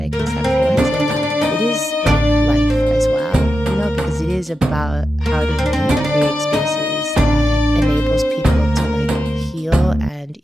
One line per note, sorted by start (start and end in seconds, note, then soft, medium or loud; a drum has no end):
0.00 0.78 D2 medium
0.13 0.19 A#3 medium
0.13 0.26 A#4 medium
0.13 0.27 A#4 medium
0.19 0.26 A3 medium
0.27 0.46 A#3 medium
0.27 0.74 A#4 medium
0.27 0.49 A#4 medium
0.27 riq soft
0.27 darbuka ka soft
0.44 0.77 C4 medium
0.44 0.78 C5 medium
0.62 riq soft
0.62 darbuka ka soft
0.77 1.79 D3 medium
0.77 0.83 D4 medium
0.77 1.42 D5 medium
0.77 1.23 D5 medium
0.77 riq medium
0.77 darbuka dum medium
0.77 frame drum medium
0.85 0.92 D4 medium
0.94 0.99 D4 medium
1.00 1.07 D4 medium
1.08 1.15 D4 medium
1.08 riq soft
1.08 darbuka tek medium
1.08 frame drum medium
1.16 1.22 D4 medium
1.23 1.29 D4 medium
1.23 1.43 D5 medium
1.23 darbuka ka soft
1.30 1.38 D4 medium
1.41 2.06 D#4 medium
1.41 1.53 D5 medium
1.41 1.90 D#5 loud
1.41 riq medium
1.41 darbuka tek medium
1.41 frame drum medium
1.53 2.06 D#5 medium
1.59 riq soft
1.75 riq soft
1.90 2.08 D#5 medium
1.90 riq soft
1.90 darbuka ka soft
2.05 3.07 A1 medium
2.05 2.66 D4 loud
2.05 2.69 D5 medium
2.05 2.54 D5 loud
2.05 riq medium
2.05 darbuka dum medium
2.05 frame drum medium
2.54 2.71 D5 medium
2.70 3.34 C4 medium
2.70 3.35 C5 medium
2.70 3.34 C5 medium
2.86 riq soft
2.86 darbuka ka soft
3.18 riq soft
3.18 darbuka ka soft
3.33 4.35 D2 medium
3.33 4.26 A#3 medium
3.33 4.29 A#4 medium
3.33 riq medium
3.33 darbuka dum medium
3.33 frame drum medium
3.66 riq soft
3.66 darbuka tek medium
3.66 frame drum medium
3.82 riq soft
3.82 darbuka ka soft
3.98 riq soft
3.98 darbuka tek medium
3.98 frame drum medium
4.15 riq soft
4.30 riq soft
4.46 riq soft
4.46 darbuka ka soft
4.61 5.89 D2 medium
4.61 riq medium
4.61 frame drum medium
4.61 darbuka dum medium
5.25 5.55 A#3 medium
5.25 5.73 A#4 medium
5.25 5.49 A#4 medium
5.41 riq soft
5.41 darbuka ka soft
5.51 5.58 D5 medium
5.59 5.65 C4 medium
5.59 5.90 C5 medium
5.66 5.72 D4 medium
5.71 5.90 C4 medium
5.71 5.92 C5 medium
5.71 riq soft
5.71 darbuka ka soft
5.89 6.91 D3 medium
5.89 5.96 D4 medium
5.89 6.03 D5 medium
5.89 6.04 D5 medium
5.89 riq medium
5.89 frame drum medium
5.89 darbuka dum medium
5.97 6.04 D#4 medium
6.04 6.53 D4 medium
6.04 6.50 D5 medium
6.04 6.56 D5 medium
6.21 riq soft
6.21 darbuka tek medium
6.21 frame drum medium
6.37 darbuka ka soft
6.53 7.17 D#4 medium
6.53 7.17 D#5 medium
6.53 7.20 D#5 loud
6.53 riq soft
6.53 darbuka tek medium
6.53 frame drum medium
6.70 riq soft
6.86 riq soft
7.01 riq soft
7.01 darbuka ka soft
7.16 8.18 A1 medium
7.16 7.83 D4 loud
7.16 7.81 D5 medium
7.16 7.84 D5 loud
7.16 riq medium
7.16 frame drum loud
7.16 darbuka dum loud
7.81 8.41 C4 medium
7.81 8.45 C5 medium
7.81 8.48 C5 medium
7.97 riq soft
7.97 darbuka ka soft
8.29 riq soft
8.29 darbuka ka soft
8.45 9.46 D2 medium
8.45 9.37 A#3 medium
8.45 9.37 A#4 medium
8.45 9.11 A#4 medium
8.45 riq medium
8.45 frame drum medium
8.45 darbuka dum loud
8.77 riq soft
8.77 darbuka tek medium
8.77 frame drum medium
8.94 darbuka ka soft
9.09 9.41 C5 medium
9.09 riq medium
9.09 darbuka tek medium
9.09 frame drum medium
9.26 riq soft
9.41 riq soft
9.57 riq soft
9.57 darbuka ka soft
9.72 10.09 D2 loud
9.72 riq medium
9.72 frame drum medium
9.72 darbuka dum loud